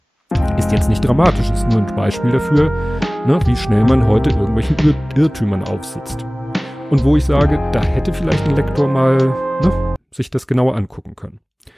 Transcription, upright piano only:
0.31 F3 C4
0.37 D#4 G5
0.43 G#3
3.83 C3 C4
3.89 E4 G4
3.95 A4
4.01 A#4
7.37 F3 C4
7.43 D#4 G5
7.49 G#4

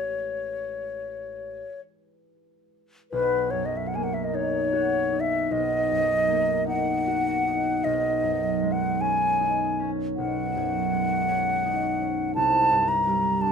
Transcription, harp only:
Already playing: A1 A3 E4 G4 B4
3.12 B1
3.53 F#2
3.94 A#3
4.34 D#4
4.73 F#4
5.12 D#4
5.51 B1
5.91 F#2
6.28 A#3
6.67 D#4
7.07 F#4
7.47 D#4
7.85 B1
8.23 F#2
8.63 G#3
9.01 C#4
9.40 D#4
9.80 C#4
10.18 B1
10.56 F#2
10.92 G#3
11.28 C#4
11.65 D#4
12.02 C#4
12.36 C2
12.72 G2
13.07 G3
13.42 D4

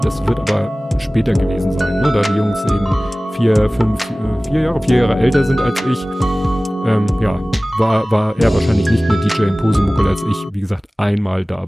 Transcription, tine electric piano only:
Already playing: C#3 D#3 C#4 B4 E5
1.32 F#3 C#4 G#4
1.38 A#4 E5
4.87 F#3 C#4 G#4 A#4 F#5
6.19 F#3 C#4 G#4 A#4 F#5
8.38 E3 C#4 F#4
8.43 G#4 D#5
8.52 E5

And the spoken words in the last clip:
Das wird aber später gewesen sein, ne? da die Jungs eben vier, fünf, äh, vier Jahre, vier Jahre älter sind als ich. Ähm, ja, war, war er wahrscheinlich nicht mehr DJ im Posemuckel, als ich, wie gesagt, einmal da